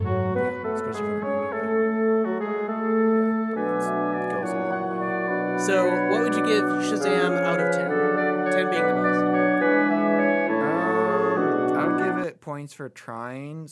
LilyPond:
<<
  \new Staff \with { instrumentName = "Oboe" } { \time 6/8 \key b \dorian \tempo 4. = 69 fis'8 b'8 a'8 gis'8 cis''8 a'8~ | a'8. fis'16 gis'8 a'4. | gis''4. fis''4. | fis''4. fis''4. |
eis''4. fis''4.~ | fis''4. gis''4. | a''4. fis''4. | }
  \new Staff \with { instrumentName = "Flute" } { \time 6/8 \key b \dorian fis'8 b'8 a'8 gis'8 cis''8 a'8~ | a'8. fis'16 gis'8 a'4. | d'''4. cis'''4. | b''4. d'''4. |
gis''4. d'''4.~ | d'''2. | cis'''4. d'''4. | }
  \new Staff \with { instrumentName = "Clarinet" } { \time 6/8 \key b \dorian fis'8 b'8 a'8 gis'8 cis''8 a'8~ | a'8. fis'16 gis'8 a'4. | b'8 e''8 d''8 cis''8 fis''8 d''8~ | d''8. b'16 cis''8 d''4 r8 |
gis'8 cis''8 b'8 a'8 d''8 cis''8 | b'8 d''8 cis''8 b'8 e''8 cis''8 | e'8 a'8 gis'8 fis'8. e'16 d'8 | }
  \new Staff \with { instrumentName = "French horn section" } { \time 6/8 \key b \dorian << { fis8 b8 a8 gis8 cis'8 a8~ | a8. fis16 gis8 a4. | d'4. e'4. | d'2. |
cis'4. d'4. | d'4. d'4. | cis'4. d'4. | } \\ { r2. | r2. | fis2.~ | fis2. |
eis4. fis4. | fis4. gis4. | a4. fis4. | } >> }
  \new Staff \with { instrumentName = "Bassoon" } { \clef bass \time 6/8 \key b \dorian fis8 b8 a8 gis8 cis'8 a8~ | a8. fis16 gis8 a4. | b,4. ais,4. | b,2. |
cis4. d4. | b,4. e4. | a,4. b,4. | }
>>